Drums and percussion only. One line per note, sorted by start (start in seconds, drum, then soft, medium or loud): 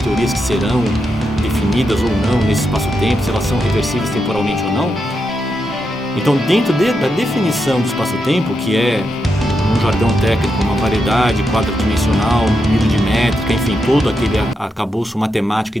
0.00 kick loud
0.17 snare loud
0.35 kick loud
0.35 open hi-hat medium
0.52 snare loud
0.61 kick medium
0.70 kick loud
0.70 open hi-hat medium
0.86 snare loud
0.95 kick medium
1.04 kick medium
1.04 open hi-hat medium
1.21 snare loud
1.38 kick loud
1.38 open hi-hat medium
1.55 snare loud
1.72 kick loud
1.72 open hi-hat medium
1.90 snare loud
1.98 kick medium
2.07 kick loud
2.07 open hi-hat medium
2.24 snare loud
2.33 kick medium
2.41 kick medium
2.41 open hi-hat medium
2.58 snare loud
2.75 kick loud
2.75 open hi-hat medium
2.92 snare loud
3.10 kick loud
3.10 open hi-hat medium
3.27 snare loud
3.36 kick medium
3.44 kick loud
3.44 open hi-hat medium
3.61 snare loud
3.70 kick medium
9.25 kick loud
9.25 crash loud
9.41 snare loud
9.50 kick medium
9.58 kick loud
9.58 ride medium
9.75 snare loud
9.92 kick loud
9.92 ride medium
10.09 snare loud
10.18 kick loud
10.27 kick loud
10.27 ride medium
10.44 snare loud
10.61 kick loud
10.61 ride medium
10.78 snare loud
10.87 kick medium
10.94 kick loud
10.94 ride medium
11.11 snare loud
11.29 kick loud
11.29 ride medium
11.47 snare loud
11.55 kick medium
11.63 kick medium
11.63 ride medium
11.80 snare loud
11.97 kick loud
11.97 ride medium
12.13 snare loud
12.22 kick medium
12.30 kick loud
12.30 ride medium
12.47 snare loud
12.64 kick loud
12.64 ride medium
12.81 snare loud
12.90 kick medium
12.98 kick loud
12.98 ride medium
13.15 snare loud
13.32 kick loud
13.32 ride medium
13.49 snare loud
13.58 kick medium
13.66 kick loud
13.66 ride medium
13.83 snare loud
14.00 kick loud
14.00 ride medium
14.17 snare loud
14.26 kick medium
14.34 kick loud
14.34 ride medium